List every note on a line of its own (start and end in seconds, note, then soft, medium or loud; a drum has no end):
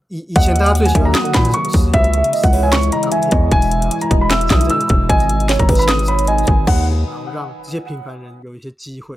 0.36 0.93 D#2 loud
0.36 1.92 D#3 medium
0.36 1.92 F#3 medium
0.36 1.92 A#3 medium
0.36 1.92 F#4 loud
0.36 0.73 D#5 loud
0.36 0.83 F#5 loud
0.36 kick loud
0.36 closed hi-hat medium
0.46 closed hi-hat soft
0.56 closed hi-hat medium
0.66 closed hi-hat medium
0.75 0.94 F#5 medium
0.75 closed hi-hat medium
0.85 1.03 G#5 medium
0.85 closed hi-hat medium
0.95 1.14 D#2 loud
0.95 1.14 E5 medium
0.95 kick loud
0.95 closed hi-hat medium
1.05 1.14 A#5 medium
1.14 1.51 F#5 medium
1.14 1.32 D#6 medium
1.14 snare loud
1.14 clap medium
1.14 closed hi-hat medium
1.25 closed hi-hat medium
1.34 1.53 A#2 loud
1.34 1.52 B5 medium
1.34 kick loud
1.34 snare loud
1.34 clap medium
1.34 closed hi-hat medium
1.45 closed hi-hat medium
1.54 1.72 C#6 medium
1.54 closed hi-hat medium
1.65 closed hi-hat medium
1.73 1.93 D#2 loud
1.73 kick loud
1.73 closed hi-hat medium
1.94 2.23 C#2 loud
1.94 3.50 C#3 medium
1.94 5.06 E3 medium
1.94 6.63 G#3 medium
1.94 3.50 E4 loud
1.94 2.31 E5 loud
1.94 2.41 E5 loud
1.94 kick loud
1.94 closed hi-hat medium
2.04 closed hi-hat soft
2.13 closed hi-hat medium
2.24 closed hi-hat medium
2.33 2.52 D#5 medium
2.33 closed hi-hat medium
2.43 2.90 C#2 loud
2.43 2.61 F#5 medium
2.43 kick loud
2.43 closed hi-hat medium
2.53 2.90 C#5 medium
2.53 open hi-hat medium
2.63 2.71 G#5 medium
2.72 2.90 C#6 loud
2.72 snare loud
2.72 clap medium
2.72 closed hi-hat medium
2.83 closed hi-hat medium
2.92 3.11 D#5 medium
2.92 3.10 A#5 medium
2.92 closed hi-hat medium
3.03 closed hi-hat medium
3.12 3.31 E5 medium
3.12 3.49 G#5 medium
3.12 closed hi-hat medium
3.23 closed hi-hat medium
3.31 3.51 E2 loud
3.31 3.51 D#5 medium
3.31 kick loud
3.31 closed hi-hat medium
3.51 3.89 E1 loud
3.51 6.64 B2 medium
3.51 5.08 E4 medium
3.51 3.89 E5 loud
3.51 3.99 G#5 loud
3.51 kick loud
3.51 closed hi-hat medium
3.62 closed hi-hat soft
3.71 closed hi-hat medium
3.82 closed hi-hat medium
3.91 4.10 G#5 medium
3.91 closed hi-hat medium
4.01 4.19 A#5 medium
4.01 closed hi-hat medium
4.11 4.49 E1 loud
4.11 4.29 D#5 medium
4.11 kick loud
4.11 closed hi-hat medium
4.21 4.29 B5 medium
4.30 4.68 E5 medium
4.30 4.48 E6 medium
4.30 snare loud
4.30 clap medium
4.30 closed hi-hat medium
4.41 closed hi-hat medium
4.50 4.69 B1 loud
4.50 4.68 D#6 medium
4.50 kick loud
4.50 snare loud
4.50 clap medium
4.50 closed hi-hat medium
4.61 closed hi-hat medium
4.70 4.88 E6 medium
4.70 closed hi-hat medium
4.81 closed hi-hat medium
4.89 5.09 E1 loud
4.89 kick loud
4.89 closed hi-hat medium
5.09 5.57 G#1 loud
5.09 6.66 D#3 medium
5.09 6.66 D#4 loud
5.09 5.47 D#5 loud
5.09 5.56 G#5 loud
5.09 kick loud
5.09 closed hi-hat medium
5.20 closed hi-hat soft
5.29 closed hi-hat medium
5.40 closed hi-hat medium
5.49 5.68 C#5 medium
5.49 snare loud
5.49 clap medium
5.49 closed hi-hat medium
5.59 5.68 G#1 loud
5.59 5.77 A#5 medium
5.59 kick loud
5.59 closed hi-hat medium
5.69 6.44 G#1 loud
5.69 6.06 B4 medium
5.69 kick loud
5.69 closed hi-hat medium
5.69 open hi-hat medium
5.75 5.87 B5 medium
5.75 closed hi-hat medium
5.82 closed hi-hat soft
5.88 6.06 D#6 loud
5.88 snare loud
5.88 clap medium
5.88 closed hi-hat medium
5.99 closed hi-hat medium
6.08 6.27 C#5 medium
6.08 6.26 B5 medium
6.08 closed hi-hat medium
6.19 closed hi-hat medium
6.27 6.47 D#5 loud
6.27 6.65 G#5 medium
6.27 closed hi-hat medium
6.38 closed hi-hat medium
6.47 6.67 G#1 loud
6.47 6.66 G#5 medium
6.47 kick loud
6.47 closed hi-hat medium
6.67 7.04 D#2 loud
6.67 6.86 F#5 medium
6.67 kick loud
6.67 crash medium